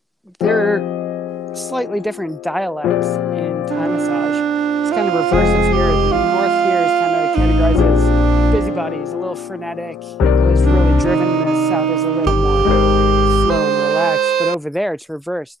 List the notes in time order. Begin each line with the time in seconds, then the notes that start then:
0.41 F3 C4 G4
0.45 G#4 D#5
2.84 A#2 F3 C4 G4
2.89 G#4 D5
3.70 D4
4.92 F4
5.31 F1 F3 C4 G#4 G5
5.36 G#3 D#5
5.73 G4
6.12 A1 F4
7.35 A1 D#4
7.74 A#1 A#2 F3 C4 D4 G4
7.80 G#4 D5
8.58 A#1
10.20 C2 C3 D#3 C4
10.24 A#4 D5
10.65 D4
11.03 G1 D#4
11.45 D#4
12.26 G1 G4
12.65 G#1 G#3 D#4 G5
12.69 A#4 C5
13.48 G#1 C5